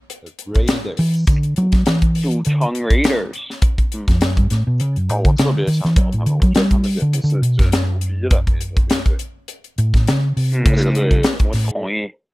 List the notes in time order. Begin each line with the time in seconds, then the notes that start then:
0.10 closed hi-hat
0.26 closed hi-hat
0.39 closed hi-hat
0.55 kick, closed hi-hat
0.68 snare, closed hi-hat
0.97 E3, open hi-hat
1.14 closed hi-hat
1.27 D3, kick, closed hi-hat
1.43 closed hi-hat
1.56 F#3, closed hi-hat
1.72 kick, snare, closed hi-hat
1.86 E3, snare, closed hi-hat
2.02 kick, closed hi-hat
2.15 open hi-hat
2.31 closed hi-hat
2.45 D3, closed hi-hat
2.61 closed hi-hat
2.75 closed hi-hat
2.90 kick, closed hi-hat
3.04 snare, closed hi-hat
3.33 closed hi-hat
3.50 snare
3.62 kick, closed hi-hat
3.78 kick, closed hi-hat
3.92 closed hi-hat
4.08 F2, kick, snare, closed hi-hat
4.21 F#2, snare, closed hi-hat
4.37 G2, kick, closed hi-hat
4.50 A2, snare, closed hi-hat
4.67 B2
4.80 C#3, closed hi-hat
4.96 F#2, closed hi-hat
5.09 A2, closed hi-hat
5.25 D3, kick, closed hi-hat
5.38 C#3, snare, closed hi-hat
5.55 D3
5.67 D#3, open hi-hat
5.84 E3, snare, closed hi-hat
5.96 F#3, kick, closed hi-hat
6.12 A2, closed hi-hat
6.26 D3, closed hi-hat
6.42 F#3, kick, closed hi-hat
6.55 G3, snare, closed hi-hat
6.71 kick, closed hi-hat
6.84 open hi-hat
7.00 D3, closed hi-hat
7.13 C#3, closed hi-hat
7.24 D3
7.30 C#3, closed hi-hat
7.42 B2, closed hi-hat
7.59 F#2, kick, snare, closed hi-hat
7.72 snare, closed hi-hat
8.01 closed hi-hat
8.31 kick, closed hi-hat
8.47 kick, closed hi-hat
8.61 closed hi-hat
8.77 kick, closed hi-hat
8.90 snare, closed hi-hat
9.06 kick, closed hi-hat
9.19 closed hi-hat
9.48 closed hi-hat
9.64 closed hi-hat
9.78 A2, closed hi-hat
9.94 kick, snare, closed hi-hat
10.07 C#3, snare, closed hi-hat
10.37 C3, open hi-hat
10.53 closed hi-hat
10.66 C#3, kick, closed hi-hat
10.82 closed hi-hat
10.95 closed hi-hat
11.11 kick, closed hi-hat
11.23 snare, closed hi-hat
11.39 kick, closed hi-hat
11.53 A2, snare, open hi-hat